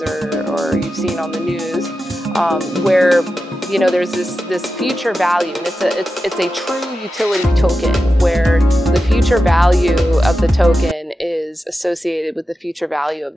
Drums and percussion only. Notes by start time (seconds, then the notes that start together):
0.06 cross-stick, snare, open hi-hat, ride, low conga, shaker
0.21 closed hi-hat, high bongo, high conga, shaker
0.32 snare, closed hi-hat, ride, shaker
0.47 closed hi-hat, high bongo, shaker
0.57 open hi-hat, ride, shaker
0.72 closed hi-hat, low conga, shaker
0.82 snare, closed hi-hat, ride, high bongo, high conga, shaker
0.98 closed hi-hat, shaker
1.07 cross-stick, snare, open hi-hat, ride, high bongo, low conga, shaker
1.23 closed hi-hat, shaker
1.33 snare, closed hi-hat, ride, shaker
1.48 high bongo, high conga, shaker
1.59 open hi-hat, ride, shaker
1.74 closed hi-hat, high bongo, shaker
1.84 snare, closed hi-hat, ride, shaker
1.99 open hi-hat, shaker
2.10 open hi-hat, ride, high bongo, low conga, shaker
2.25 closed hi-hat, high conga, shaker
2.35 snare, closed hi-hat, ride, high bongo, shaker
2.50 closed hi-hat, shaker
2.60 cross-stick, open hi-hat, shaker
2.75 snare, closed hi-hat, high bongo, shaker
2.86 snare, closed hi-hat, ride, high conga, shaker
3.01 closed hi-hat, high bongo, shaker
3.11 snare, open hi-hat, ride, shaker
3.26 closed hi-hat, ride, shaker
3.37 snare, closed hi-hat, ride, high bongo, shaker
3.51 high conga, shaker
3.62 snare, open hi-hat, ride, high bongo, shaker
3.77 closed hi-hat, shaker
3.88 snare, closed hi-hat, ride, shaker
4.02 high bongo, shaker
4.13 snare, open hi-hat, ride, low conga, shaker
4.28 closed hi-hat, high bongo, high conga, shaker
4.38 snare, closed hi-hat, ride, shaker
4.54 closed hi-hat, shaker
4.64 snare, open hi-hat, ride, high bongo, shaker
4.79 closed hi-hat, low conga, shaker
4.89 snare, closed hi-hat, ride, high bongo, high conga, shaker
5.04 closed hi-hat, shaker
5.14 snare, open hi-hat, ride, low conga, shaker
5.29 closed hi-hat, high bongo, shaker
5.40 snare, closed hi-hat, ride, shaker
5.55 snare, closed hi-hat, high bongo, high conga, shaker
5.65 snare, open hi-hat, ride, shaker
5.81 snare, closed hi-hat, shaker
5.90 snare, closed hi-hat, ride, high bongo, shaker
6.06 snare, open hi-hat, shaker
6.16 snare, open hi-hat, ride, high bongo, low conga, shaker
6.32 snare, closed hi-hat, high conga, shaker
6.42 snare, closed hi-hat, ride, shaker
6.57 snare, closed hi-hat, high bongo, shaker
6.67 snare, open hi-hat, shaker
6.82 snare, closed hi-hat, high bongo, shaker
7.18 clap
7.33 clap
7.44 kick, ride, shaker
7.58 closed hi-hat, high conga, shaker
7.69 open hi-hat, ride, high bongo, shaker
7.84 closed hi-hat, shaker
7.94 kick, snare, ride, high bongo, shaker
8.10 shaker
8.20 open hi-hat, ride, low conga, shaker
8.34 closed hi-hat, high bongo, high conga, shaker
8.45 kick, ride, shaker
8.60 closed hi-hat, high bongo, shaker
8.70 open hi-hat, ride, shaker
8.86 closed hi-hat, low conga, shaker
8.96 kick, snare, ride, high bongo, high conga, shaker
9.11 cross-stick, closed hi-hat, shaker
9.22 open hi-hat, ride, high bongo, low conga, shaker
9.37 cross-stick, closed hi-hat, shaker
9.47 kick, ride, shaker
9.62 closed hi-hat, high bongo, high conga, shaker
9.72 open hi-hat, ride, shaker
9.88 closed hi-hat, high bongo, shaker
9.97 kick, snare, ride, shaker
10.13 open hi-hat, shaker
10.23 open hi-hat, ride, high bongo, low conga, shaker
10.38 closed hi-hat, high conga, shaker
10.49 kick, ride, high bongo, shaker
10.64 closed hi-hat, shaker
10.74 open hi-hat, shaker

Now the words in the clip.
or or you've seen on the news, um, where you know there's this this future value and it's a it's it's a true utility token where the future value of the token is associated with the future value of